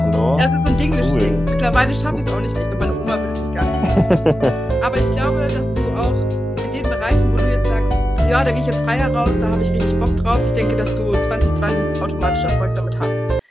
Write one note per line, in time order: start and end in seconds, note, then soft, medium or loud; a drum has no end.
0.00 0.62 E2 medium
0.00 0.64 E3 medium
0.00 0.36 E5 medium
0.13 0.62 C#4 medium
0.13 0.62 G#4 medium
0.13 0.63 B4 medium
0.13 closed hi-hat soft
0.39 0.94 G5 loud
0.39 kick soft
0.39 closed hi-hat soft
0.66 1.69 E1 medium
0.66 1.71 E3 medium
0.66 1.15 D4 soft
0.66 1.15 G4 soft
0.66 1.16 B4 medium
0.66 kick medium
0.66 cross-stick medium
0.66 closed hi-hat soft
0.92 1.48 D5 medium
0.92 closed hi-hat soft
1.19 1.69 D4 medium
1.19 1.69 G4 soft
1.19 1.69 B4 medium
1.19 cross-stick medium
1.19 closed hi-hat soft
1.46 2.50 C#5 medium
1.46 kick soft
1.46 closed hi-hat soft
1.72 2.77 A1 medium
1.72 2.78 A3 medium
1.72 2.22 C#4 medium
1.72 2.23 G4 medium
1.72 2.23 B4 medium
1.72 kick medium
1.72 closed hi-hat soft
2.01 closed hi-hat soft
2.26 2.78 C#4 soft
2.26 2.79 G4 medium
2.26 2.78 B4 medium
2.26 cross-stick medium
2.26 closed hi-hat soft
2.54 3.06 D5 medium
2.54 kick soft
2.54 closed hi-hat soft
2.78 3.84 D2 medium
2.78 3.85 D3 medium
2.78 2.96 A3 medium
2.78 2.96 C#4 medium
2.78 4.37 F#4 soft
2.78 2.96 F#4 medium
2.78 4.38 A4 soft
2.78 kick medium
2.78 closed hi-hat soft
2.82 4.40 E5 soft
2.82 4.39 C#6 soft
3.06 3.56 A3 medium
3.06 3.57 F#4 medium
3.06 3.63 D5 medium
3.06 cross-stick medium
3.06 closed hi-hat soft
3.35 closed hi-hat soft
3.58 4.37 A3 medium
3.58 4.38 C#4 medium
3.58 4.38 F#4 medium
3.58 3.67 F#5 medium
3.58 kick medium
3.62 3.74 E5 medium
3.62 closed hi-hat soft
3.73 3.88 F#5 medium
3.87 4.92 A1 medium
3.87 4.93 A2 medium
3.87 4.37 E5 medium
3.87 kick medium
3.87 cross-stick medium
3.87 closed hi-hat soft
4.16 closed hi-hat soft
4.40 4.78 A3 medium
4.40 4.78 C#4 medium
4.40 4.95 F#4 soft
4.40 4.79 F#4 medium
4.40 4.96 A4 soft
4.40 4.96 C#5 soft
4.40 4.69 D5 medium
4.40 4.97 E5 soft
4.40 closed hi-hat soft
4.69 5.20 C5 medium
4.69 kick medium
4.69 closed hi-hat soft
4.93 5.99 A1 loud
4.93 6.00 A3 medium
4.93 5.11 C4 soft
4.93 5.99 G4 soft
4.93 5.11 G4 medium
4.93 5.12 B4 medium
4.93 6.00 B5 soft
4.93 kick medium
4.93 cross-stick medium
4.93 closed hi-hat soft
4.99 6.02 E5 soft
5.22 5.72 C4 medium
5.22 5.72 G4 medium
5.22 5.72 C5 medium
5.22 closed hi-hat soft
5.49 cross-stick medium
5.49 closed hi-hat soft
5.76 6.52 C4 medium
5.76 6.53 F#4 medium
5.76 6.53 A#4 medium
5.76 kick medium
5.76 closed hi-hat soft
6.00 7.06 G#1 medium
6.00 7.08 G#3 medium
6.00 7.07 F#4 medium
6.00 7.08 A#4 medium
6.00 7.08 C5 medium
6.00 kick medium
6.00 closed hi-hat soft
6.06 7.10 D#5 medium
6.30 closed hi-hat soft
6.57 6.93 C4 soft
6.57 6.93 F#4 medium
6.57 6.94 A#4 medium
6.57 cross-stick medium
6.57 closed hi-hat soft
6.84 7.37 D5 medium
6.84 kick medium
6.84 closed hi-hat soft
7.08 8.14 G1 loud
7.08 8.16 G3 medium
7.08 7.60 D4 medium
7.08 9.21 F#4 soft
7.08 7.60 F#4 medium
7.08 9.21 A4 soft
7.08 7.61 B4 medium
7.08 9.22 B4 soft
7.08 kick medium
7.08 closed hi-hat soft
7.14 9.23 D5 soft
7.38 7.93 D5 loud
7.38 cross-stick medium
7.38 closed hi-hat soft
7.64 8.41 D4 medium
7.64 8.40 F#4 medium
7.64 8.41 B4 medium
7.64 closed hi-hat soft
7.91 8.16 F#5 medium
7.91 kick medium
7.91 closed hi-hat soft
8.18 9.22 D2 medium
8.18 9.24 D3 medium
8.18 8.73 E5 medium
8.18 kick medium
8.18 cross-stick medium
8.18 closed hi-hat soft
8.45 9.21 D4 medium
8.45 9.22 F#4 medium
8.45 9.22 B4 medium
8.45 closed hi-hat soft
8.72 9.00 D5 medium
8.72 closed hi-hat soft
8.99 9.55 C5 medium
8.99 kick soft
8.99 closed hi-hat soft
9.24 10.29 F1 loud
9.24 10.31 F3 medium
9.24 9.61 G#3 medium
9.24 9.61 D#4 medium
9.24 10.30 G4 soft
9.24 9.61 G4 medium
9.24 10.31 G#4 soft
9.24 10.32 C5 soft
9.24 kick medium
9.24 cross-stick medium
9.24 closed hi-hat soft
9.30 10.33 D#5 medium
9.53 10.04 C5 medium
9.53 closed hi-hat soft
9.80 10.16 G#3 medium
9.80 10.17 D#4 soft
9.80 10.16 G4 medium
9.80 cross-stick medium
9.80 closed hi-hat soft
10.06 kick medium
10.06 closed hi-hat soft
10.30 11.37 A#1 medium
10.30 11.37 F4 medium
10.30 kick medium
10.30 closed hi-hat soft
10.35 11.39 A#3 medium
10.35 10.56 D4 medium
10.35 10.57 G#4 medium
10.35 11.39 C5 soft
10.35 10.57 C5 medium
10.35 11.40 D5 medium
10.60 11.10 D4 medium
10.60 11.10 G#4 medium
10.60 11.10 C5 medium
10.60 closed hi-hat soft
10.87 cross-stick medium
10.87 closed hi-hat soft
11.13 11.67 D4 medium
11.13 11.68 G4 medium
11.13 11.67 A4 medium
11.13 11.66 D5 loud
11.13 kick medium
11.13 closed hi-hat soft
11.39 12.44 D#2 loud
11.39 12.46 D#3 medium
11.39 13.39 F4 soft
11.39 13.39 G4 soft
11.39 kick medium
11.39 closed hi-hat soft
11.39 shaker medium
11.43 13.39 A4 soft
11.43 13.39 D6 medium
11.67 12.17 D4 medium
11.67 12.18 G4 medium
11.67 12.18 A4 medium
11.67 12.18 D5 loud
11.67 cross-stick medium
11.67 closed hi-hat soft
11.67 shaker soft
11.94 closed hi-hat soft
11.94 shaker medium
12.21 12.98 G4 medium
12.21 12.98 A4 medium
12.21 12.50 F5 medium
12.21 kick medium
12.21 closed hi-hat soft
12.21 shaker medium
12.48 13.39 A#1 medium
12.48 13.39 A#2 medium
12.48 12.99 D#5 medium
12.48 kick soft
12.48 cross-stick medium
12.48 closed hi-hat soft
12.48 shaker medium
12.75 closed hi-hat soft
12.75 shaker soft
13.01 13.39 D4 soft
13.01 13.39 G4 soft
13.01 13.39 A4 medium
13.01 13.30 D5 medium
13.01 closed hi-hat soft
13.29 13.39 C5 loud
13.29 kick medium
13.29 closed hi-hat soft
13.29 shaker medium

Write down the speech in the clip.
Hallo? Ja, es ist so ein Dinglish-Ding. Cool. Mittlerweile schaffe ich es auch nicht mehr. Ich glaube, meine Oma würde mich gar nicht. Aber ich glaube, dass du auch in den Bereichen, wo du jetzt sagst, ja, da gehe ich jetzt frei heraus, da habe ich richtig Bock drauf. Ich denke, dass du 2020 automatisch Erfolg damit hast.